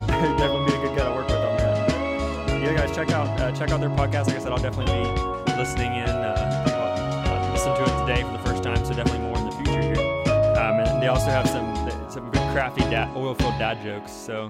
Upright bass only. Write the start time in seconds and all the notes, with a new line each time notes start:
0.09 C#2
0.39 D#2
0.99 E2
1.29 G#2
1.59 G#2
1.88 D#2
2.18 D2
2.48 C#2
2.78 E2
3.08 G#1
3.38 C#3
3.68 C#3
3.98 G#2
4.43 C#2
4.57 G#1
4.73 G1
4.87 F#1
5.17 A#1
5.47 C#2
5.77 F#2
6.07 F#2
6.37 C#2
6.66 F#2
6.96 C#2
7.26 F#1
7.56 A#1
7.86 C#2
8.16 F#2
8.46 F#2
8.76 C#2
9.05 D#2
9.36 D2
9.66 C#2
9.95 E2
10.26 G#1
10.56 C#3
10.85 C#3
11.16 G#1
11.45 D#2
11.74 D2
12.35 C#2
12.80 C#2
13.40 C#2